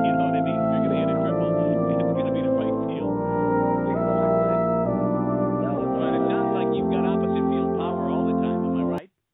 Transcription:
Already playing: A1 A3 C4 F5
0.43 A3 C4 E5
0.87 G3 A#3
1.29 F3 A3 D4 D5
1.72 A#3 C4
2.13 E3 C4 C5
2.57 A3
3.00 A#1 G3 D4 A#4
3.48 C4
3.95 A#3 E4 E5
4.85 B1 G3 D4 F4 D5
5.31 G3
5.78 C2 A#3 C4 E4 G4
6.27 A#3
6.76 F2 A3 C4 G4
7.78 A3 C4 F4
8.79 D4

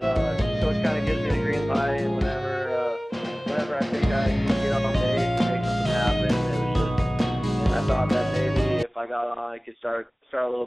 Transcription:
Already playing: A1 A2 E3 F#3 A3 C#4 E4 F#4 E5
0.16 A1 A3 C#4 E4 C#5, kick, closed hi-hat
0.20 F#3
0.38 A#1 A#2 F3 G#3 C#4 F4 D#5, kick, closed hi-hat
0.61 A#1 G#3 C#4 F4, kick, closed hi-hat
0.84 A#1 F3 G#3 C#4 F4 C#5, snare, closed hi-hat
1.07 A#1 G#3 C#4 F4, kick, closed hi-hat
1.29 A#1 A#2 F3 G#3 C#4 F4 A#4, kick, closed hi-hat
1.52 G#1 G#3 C#4 F4, closed hi-hat
1.75 A#1 F3 G#3 C#4 G#4, snare, closed hi-hat
1.79 F4
1.98 A#1 G#3 C#4 F4, closed hi-hat
2.21 F#4, kick, crash
2.68 A#4
3.12 C5, snare
3.23 snare
3.46 snare
3.58 snare
3.80 snare
3.92 snare
4.03 A#1 A#2 F3 G#3 C#4 F4, kick, crash
4.25 G#3 C#4 F4, kick, hi-hat pedal, open hi-hat
4.37 A#1
4.47 A#1 F3 G#3 C#5, snare, clap, hi-hat pedal, open hi-hat
4.51 C#4 F4
4.71 A#1 G#3 C#4 F4, hi-hat pedal, open hi-hat
4.94 A#1 A#2 F3 G#3 C#4 F4 D#5, kick, hi-hat pedal, open hi-hat
5.17 A#1 G#3 C#4 F4 F5, hi-hat pedal, open hi-hat
5.38 A#1 F3 G#3 C#4 F4, snare, clap, hi-hat pedal, open hi-hat
5.61 A#1 G#3 C#4 F4 F5, hi-hat pedal, open hi-hat
5.84 B1 B2 D#3 F#3 B3 D#4 G#4 D#5, hi-hat pedal, open hi-hat
6.06 F#3 B3 D#4 G#4, kick, hi-hat pedal, open hi-hat
6.19 B1
6.30 B1 F#3 B3 D#4 F#4 G#4 B4, snare, clap, hi-hat pedal, open hi-hat
6.53 B1 F#3 B3 D#4 G#4, hi-hat pedal, open hi-hat
6.75 B1 B2 D#3 F#3 B3 D#4 F#4 G#4 D#6, kick, hi-hat pedal, open hi-hat
6.98 B1 F#3 B3 D#4 G#4, kick, hi-hat pedal, open hi-hat
7.20 B1 F#3 B3 D#4 F#4 G#4 C#6, snare, clap, hi-hat pedal, open hi-hat
7.43 B1 F#3 G#3 B3 D#4 G#4 B5, hi-hat pedal, open hi-hat
7.65 G#1 G#2 C#3 D#3 F#3 C#4 D#4 G#4 C#6, kick, hi-hat pedal, open hi-hat
7.88 F#3 C#4 D#4 G#4, kick, hi-hat pedal, open hi-hat
7.99 G#1
8.10 G#1 F#3 C#4 D#4 F#4 G#4 C#5, snare, clap, hi-hat pedal, open hi-hat
8.33 G#1 F#3 C#4 D#4 G#4, hi-hat pedal, open hi-hat
8.55 G#1 G#2 C#3 F#3 C#4 D#4 F#4 G#4 D#5, kick, hi-hat pedal, open hi-hat
8.78 G#1 C#4 D#4 G#4, hi-hat pedal, open hi-hat

